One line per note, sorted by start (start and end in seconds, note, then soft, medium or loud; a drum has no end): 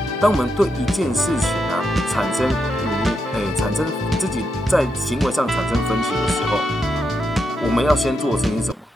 0.00 1.11 B2 medium
0.00 1.40 D3 medium
0.00 1.40 G3 medium
0.00 1.11 B3 medium
0.00 1.12 E4 medium
0.00 1.40 E4 medium
0.00 0.92 G4 loud
0.00 1.12 G4 medium
0.00 1.13 D5 medium
0.00 0.92 G5 loud
0.07 0.27 D4 medium
0.07 0.21 G4 medium
0.07 0.20 B4 medium
0.07 closed hi-hat medium
0.21 0.32 G1 medium
0.21 muted clean electric guitar stroke soft
0.21 closed hi-hat medium
0.34 0.57 G1 medium
0.34 0.55 D4 medium
0.34 0.48 G4 loud
0.34 0.47 B4 medium
0.34 kick medium
0.34 closed hi-hat medium
0.48 muted clean electric guitar stroke soft
0.48 closed hi-hat soft
0.61 0.84 B1 medium
0.61 muted clean electric guitar stroke soft
0.61 closed hi-hat medium
0.74 0.86 D4 soft
0.74 0.87 G4 medium
0.74 0.87 B4 medium
0.74 closed hi-hat soft
0.88 muted clean electric guitar stroke soft
0.88 kick loud
0.88 snare loud
0.88 clap medium
1.01 1.13 F#1 medium
1.01 1.09 B3 medium
1.01 1.13 D4 medium
1.01 1.14 G4 medium
1.01 1.15 B4 medium
1.01 1.09 B4 medium
1.01 closed hi-hat medium
1.09 1.16 C4 medium
1.09 1.16 C5 medium
1.14 1.27 G1 medium
1.14 1.42 B2 medium
1.14 1.42 B3 soft
1.14 1.30 D4 medium
1.14 1.22 D4 medium
1.14 1.42 D4 medium
1.14 1.42 F#4 soft
1.14 1.28 G4 medium
1.14 1.42 G4 soft
1.14 1.27 B4 medium
1.14 1.22 D5 medium
1.14 1.43 D5 medium
1.14 open hi-hat medium
1.22 1.29 E4 medium
1.22 1.29 E5 medium
1.28 1.40 G#1 medium
1.28 1.35 F#4 medium
1.28 1.35 F#5 medium
1.28 muted clean electric guitar stroke soft
1.28 closed hi-hat soft
1.34 1.42 G4 medium
1.34 1.42 G5 medium
1.41 1.65 A1 loud
1.41 5.70 C3 medium
1.41 7.59 A3 medium
1.41 3.54 A3 medium
1.41 1.62 E4 medium
1.41 3.54 E4 medium
1.41 1.81 E4 loud
1.41 5.70 G4 medium
1.41 1.63 G4 medium
1.41 3.55 G4 medium
1.41 5.38 A4 loud
1.41 3.55 B4 medium
1.41 1.63 C5 medium
1.41 3.55 C5 medium
1.41 5.37 A5 loud
1.41 kick loud
1.41 closed hi-hat medium
1.55 closed hi-hat soft
1.69 1.84 E4 medium
1.69 1.82 G4 medium
1.69 1.82 C5 medium
1.69 closed hi-hat medium
1.79 2.17 G4 loud
1.79 1.99 C5 medium
1.79 closed hi-hat soft
1.84 1.95 A1 medium
1.84 2.00 E4 medium
1.96 kick loud
1.96 snare loud
1.96 clap loud
2.10 2.21 G1 loud
2.10 muted clean electric guitar stroke soft
2.10 closed hi-hat soft
2.15 2.53 E4 medium
2.23 2.44 E4 medium
2.23 2.37 G4 medium
2.23 2.37 D5 medium
2.23 closed hi-hat medium
2.37 2.49 G1 medium
2.37 muted clean electric guitar stroke soft
2.37 closed hi-hat medium
2.50 2.73 C2 medium
2.50 2.71 D4 loud
2.50 muted clean electric guitar stroke soft
2.50 kick loud
2.50 closed hi-hat medium
2.63 2.75 E4 medium
2.63 2.76 G4 medium
2.63 2.77 C5 loud
2.63 closed hi-hat soft
2.70 2.88 C4 medium
2.76 3.00 G1 medium
2.76 2.93 E4 medium
2.76 2.90 G4 medium
2.76 2.89 C5 medium
2.76 closed hi-hat medium
2.86 3.04 E4 loud
2.91 muted clean electric guitar stroke soft
2.91 closed hi-hat soft
3.04 3.14 D4 medium
3.04 muted clean electric guitar stroke soft
3.04 kick loud
3.04 snare loud
3.04 clap medium
3.18 3.30 E4 medium
3.18 3.31 G4 medium
3.18 3.32 D5 medium
3.18 closed hi-hat medium
3.25 3.49 C4 medium
3.32 3.54 G#1 medium
3.32 muted clean electric guitar stroke soft
3.32 open hi-hat medium
3.45 muted clean electric guitar stroke medium
3.45 closed hi-hat soft
3.58 3.81 A1 loud
3.58 5.70 A3 medium
3.58 5.70 E4 medium
3.58 3.79 E4 medium
3.58 5.71 G4 medium
3.58 3.79 G4 medium
3.58 5.71 B4 medium
3.58 5.72 C5 medium
3.58 3.80 D5 medium
3.58 kick loud
3.58 closed hi-hat medium
3.72 closed hi-hat medium
3.86 4.00 E4 medium
3.86 3.99 G4 medium
3.86 3.98 C5 medium
3.86 closed hi-hat medium
3.99 4.11 A1 loud
3.99 4.16 E4 medium
3.99 4.15 G4 medium
3.99 4.15 C5 medium
3.99 closed hi-hat soft
4.12 kick loud
4.12 snare loud
4.12 clap medium
4.26 4.38 G1 loud
4.26 muted clean electric guitar stroke soft
4.26 closed hi-hat soft
4.39 4.60 E4 medium
4.39 4.54 G4 medium
4.39 4.53 C5 medium
4.39 closed hi-hat medium
4.53 4.65 G1 medium
4.53 muted clean electric guitar stroke soft
4.53 snare soft
4.53 closed hi-hat medium
4.67 4.89 C2 medium
4.67 muted clean electric guitar stroke soft
4.67 kick loud
4.67 closed hi-hat medium
4.81 4.93 E4 medium
4.81 4.94 G4 medium
4.81 4.95 C5 medium
4.81 closed hi-hat medium
4.94 5.16 G1 medium
4.94 5.10 E4 medium
4.94 5.08 G4 medium
4.94 5.07 C5 medium
4.94 closed hi-hat medium
5.08 muted clean electric guitar stroke soft
5.08 closed hi-hat soft
5.21 muted clean electric guitar stroke medium
5.21 kick loud
5.21 snare loud
5.21 clap medium
5.34 5.46 E4 medium
5.34 5.47 G4 medium
5.34 5.48 C5 medium
5.34 closed hi-hat medium
5.47 5.70 A#1 loud
5.47 5.54 B3 medium
5.47 5.63 E4 medium
5.47 5.77 E4 medium
5.47 5.61 G4 medium
5.47 5.54 B4 medium
5.47 5.60 C5 medium
5.47 open hi-hat medium
5.55 5.61 C4 medium
5.55 5.61 C5 medium
5.61 5.68 D4 medium
5.61 5.68 D5 medium
5.61 muted clean electric guitar stroke medium
5.61 closed hi-hat soft
5.68 5.75 E4 medium
5.68 5.75 E5 loud
5.73 5.97 B1 medium
5.73 7.59 B2 medium
5.73 7.61 B2 medium
5.73 7.59 B3 medium
5.73 7.61 D4 medium
5.73 7.60 D4 medium
5.73 5.94 F#4 medium
5.73 6.12 F#4 loud
5.73 7.60 F#4 medium
5.73 7.34 F#4 loud
5.73 5.95 A4 loud
5.73 7.60 A4 medium
5.73 5.95 D5 loud
5.73 7.34 F#5 loud
5.73 kick loud
5.73 closed hi-hat medium
5.88 closed hi-hat medium
6.01 6.15 F#4 medium
6.01 6.14 A4 medium
6.01 6.13 D5 medium
6.01 closed hi-hat medium
6.10 6.46 A4 loud
6.10 6.30 D5 medium
6.15 6.26 B1 medium
6.15 6.31 F#4 soft
6.15 6.31 A4 medium
6.15 closed hi-hat soft
6.28 kick loud
6.28 snare loud
6.28 clap loud
6.42 6.53 A1 loud
6.42 muted clean electric guitar stroke medium
6.42 closed hi-hat soft
6.47 6.84 F#4 loud
6.55 6.75 F#4 medium
6.55 6.68 A4 medium
6.55 6.68 E5 medium
6.55 closed hi-hat medium
6.69 6.80 A1 medium
6.69 muted clean electric guitar stroke medium
6.69 snare soft
6.69 closed hi-hat medium
6.82 7.05 D2 medium
6.82 7.03 E4 loud
6.82 muted clean electric guitar stroke soft
6.82 kick medium
6.82 closed hi-hat medium
6.95 7.07 F#4 medium
6.95 7.08 A4 medium
6.95 7.09 D5 medium
6.95 closed hi-hat medium
7.02 7.21 D4 medium
7.09 7.32 A1 medium
7.09 7.25 F#4 medium
7.09 7.23 A4 medium
7.09 7.22 D5 medium
7.09 closed hi-hat medium
7.20 7.39 E4 medium
7.20 muted clean electric guitar stroke medium
7.20 closed hi-hat soft
7.36 7.55 F#4 loud
7.36 muted clean electric guitar stroke soft
7.36 kick loud
7.36 snare loud
7.36 clap loud
7.50 7.63 F#4 medium
7.50 7.63 A4 medium
7.50 7.64 E5 medium
7.50 closed hi-hat medium
7.56 7.81 E4 medium
7.62 8.08 B1 loud
7.62 8.72 B2 medium
7.62 8.72 D3 medium
7.62 8.72 G3 medium
7.62 8.72 B3 medium
7.62 8.72 D4 medium
7.62 8.69 E4 loud
7.62 8.72 E4 medium
7.62 8.72 F#4 medium
7.62 8.72 G4 medium
7.62 8.69 E5 loud
7.62 muted clean electric guitar stroke soft
7.62 open hi-hat medium
7.77 muted clean electric guitar stroke medium
7.77 closed hi-hat soft
7.90 8.10 E4 medium
7.90 8.11 G4 loud
7.90 8.11 E5 medium
7.90 kick loud
7.90 closed hi-hat medium
8.03 closed hi-hat medium
8.18 8.31 E4 medium
8.18 8.30 G4 medium
8.18 8.29 D5 medium
8.18 closed hi-hat medium
8.30 8.42 B1 medium
8.30 8.47 E4 medium
8.30 8.47 G4 medium
8.30 8.46 D5 medium
8.30 closed hi-hat soft
8.44 kick loud
8.44 snare loud
8.44 clap loud
8.57 8.69 B1 loud
8.57 muted clean electric guitar stroke soft
8.57 closed hi-hat soft